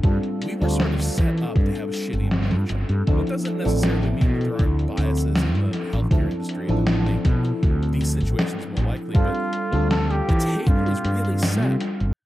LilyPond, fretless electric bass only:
\new Staff \with { instrumentName = "Fretless electric bass" } { \clef bass \time 4/4 \key d \minor \tempo 4 = 79 g,16 r8 d,8 r16 e16 r16 g,16 r8 g,,8 g,16 g,,16 g,16 | d,16 r8 a,,8 r16 b,16 r16 d,16 r16 d,8. g,16 r16 a,,16 | d,16 r8 a,,8 r16 b,16 r16 d,8. a,,16 r8 a,,16 r16 | g,16 r8 d,8 r16 e16 r16 g,16 r16 g,8. c16 r16 g,,16 | }